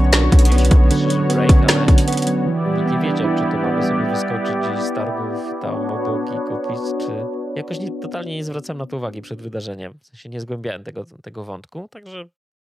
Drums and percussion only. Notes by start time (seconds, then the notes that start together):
0.13 finger snap, snare, closed hi-hat
0.32 kick, closed hi-hat
0.39 closed hi-hat
0.45 closed hi-hat
0.52 closed hi-hat
0.58 closed hi-hat
0.65 closed hi-hat
0.71 kick, closed hi-hat
0.91 closed hi-hat
1.10 closed hi-hat
1.30 closed hi-hat
1.49 kick, closed hi-hat
1.68 finger snap, snare, closed hi-hat
1.88 kick, closed hi-hat
1.98 closed hi-hat
2.08 closed hi-hat
2.13 closed hi-hat
2.17 closed hi-hat
2.22 closed hi-hat
2.27 closed hi-hat